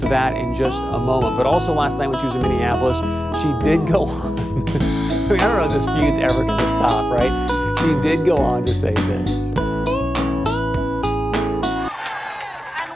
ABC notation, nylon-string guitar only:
X:1
M:4/4
L:1/8
Q:"Swing 16ths" 1/4=101
K:A
V:1 name="Nylon-string guitar"
[A,,E,B,CE] [B,CE] [E,B,CE] [B,CE] [A,,E,B,CE]2 [E,B,CE]2 | [E,,B,,E,G,B,E] [E,G,B,E] [E,G,B,E] [E,G,B,E] [E,,B,,E,G,B,E]2 [E,G,B,E]2 | [A,,E,B,CE] [B,CE] [A,,E,B,CE] [B,CE] [E,B,CE]2 [A,,E,B,CE] [B,CE] | [B,,F,B,DF] [B,DF] [B,,F,B,DF] [B,DF] [F,B,DF]2 [B,,F,B,DF] [B,DF] |
[A,,E,B,CE] [B,CE] [A,,E,B,CE] [B,CE] [E,B,CE]2 [A,,E,B,CE] [B,CE] |]